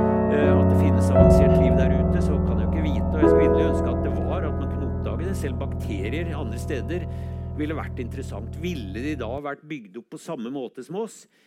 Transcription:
0.00 1.14 B1 soft
0.00 1.21 A3 soft
0.00 0.11 F#4 soft
0.00 1.21 B4 medium
0.00 1.21 C#5 medium
0.00 1.15 D#5 medium
0.00 1.15 E5 medium
0.42 1.17 F#2 soft
1.15 5.23 E1 soft
1.15 5.23 B1 soft
1.15 5.20 E5 soft
3.22 7.27 E4 soft
3.22 7.28 G#4 soft
3.26 7.31 B4 soft

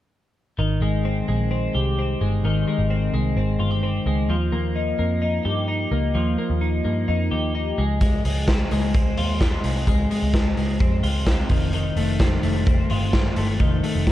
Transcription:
0.59 0.78 G#1 loud
0.59 2.44 D#3 medium
0.81 1.21 G#1 medium
0.81 1.27 G#3 medium
1.05 1.50 C4 medium
1.28 1.68 A#1 medium
1.28 2.20 G#3 medium
1.51 1.97 C4 medium
1.75 2.14 C2 medium
1.75 3.59 G4 medium
1.99 2.89 C4 soft
2.21 2.41 G1 medium
2.21 2.66 G#3 medium
2.44 2.63 G#1 medium
2.44 4.29 D#3 medium
2.68 3.13 G#3 soft
2.79 3.08 G#1 medium
2.90 3.36 C4 medium
3.13 3.33 C2 medium
3.13 4.06 G#3 medium
3.36 3.56 G#1 medium
3.36 3.82 C4 medium
3.59 3.99 G1 medium
3.59 3.71 F4 medium
3.71 4.34 G4 medium
3.83 4.34 C4 medium
4.06 4.26 C#2 medium
4.06 4.34 G#3 medium
4.29 4.49 D#2 loud
4.29 6.14 F3 medium
4.52 4.92 D#2 medium
4.52 4.97 A#3 medium
4.76 5.21 D#4 medium
4.99 5.39 F2 medium
4.99 5.90 A#3 medium
5.22 5.67 D#4 medium
5.45 5.85 G2 medium
5.45 7.30 G4 medium
5.68 6.60 D#4 medium
5.91 6.11 C#2 medium
5.91 6.37 A#3 medium
6.15 6.35 D#2 medium
6.15 9.65 F3 medium
6.38 6.83 A#3 medium
6.50 6.80 D#2 medium
6.61 7.07 D#4 medium
6.85 7.05 G2 medium
6.85 7.78 A#3 medium
7.08 7.28 F2 medium
7.08 7.54 D#4 medium
7.31 7.71 D#2 medium
7.31 7.82 G4 medium
7.55 7.83 D#4 medium
7.78 8.18 C#2 medium
7.78 8.00 G#3 medium
8.01 8.24 G#3 medium
8.01 kick medium
8.01 closed hi-hat medium
8.25 8.64 C#2 medium
8.25 8.70 G#3 soft
8.25 open hi-hat medium
8.48 8.95 C4 medium
8.48 kick loud
8.48 snare loud
8.48 closed hi-hat medium
8.71 9.11 C#2 medium
8.71 9.64 G#3 medium
8.71 open hi-hat medium
8.94 9.41 C4 medium
8.94 kick loud
8.94 closed hi-hat medium
9.17 9.57 D#2 medium
9.17 11.03 F4 medium
9.17 open hi-hat medium
9.41 10.34 C4 soft
9.41 kick medium
9.41 snare medium
9.41 closed hi-hat medium
9.64 9.84 C2 medium
9.64 9.86 G#3 soft
9.64 open hi-hat medium
9.87 10.07 C#2 loud
9.87 10.10 G#3 medium
9.87 kick medium
9.87 closed hi-hat medium
10.11 10.56 G#3 soft
10.11 open hi-hat medium
10.22 10.52 C#2 medium
10.34 10.80 C4 medium
10.34 kick loud
10.34 snare medium
10.34 closed hi-hat medium
10.57 10.77 C#2 medium
10.57 11.55 G#3 soft
10.57 open hi-hat medium
10.80 11.00 F2 medium
10.80 11.27 C4 medium
10.80 kick loud
10.80 closed hi-hat medium
11.03 11.43 C#2 medium
11.03 11.77 F4 medium
11.03 open hi-hat medium
11.27 12.20 C4 medium
11.27 kick medium
11.27 snare medium
11.27 closed hi-hat medium
11.49 11.90 F1 medium
11.49 11.73 D#3 medium
11.49 kick medium
11.49 open hi-hat medium
11.73 13.60 D#3 medium
11.73 closed hi-hat soft
11.96 12.36 F1 loud
11.96 12.42 A3 medium
11.96 open hi-hat medium
12.20 12.65 C4 medium
12.20 kick loud
12.20 snare medium
12.20 closed hi-hat medium
12.43 12.83 F1 medium
12.43 13.35 A3 medium
12.43 open hi-hat medium
12.67 13.12 C4 medium
12.67 kick loud
12.67 closed hi-hat medium
12.90 13.30 G1 medium
12.90 14.11 F4 medium
12.90 open hi-hat medium
13.13 14.06 C4 medium
13.13 kick medium
13.13 snare loud
13.13 closed hi-hat medium
13.36 13.57 G1 medium
13.36 13.82 A3 soft
13.36 open hi-hat medium
13.60 13.80 F1 loud
13.60 14.11 D#3 medium
13.60 kick medium
13.60 closed hi-hat soft
13.83 14.11 A3 medium
13.83 open hi-hat medium
13.95 14.11 F1 medium
14.07 14.11 C4 medium
14.07 kick loud
14.07 snare medium
14.07 closed hi-hat medium

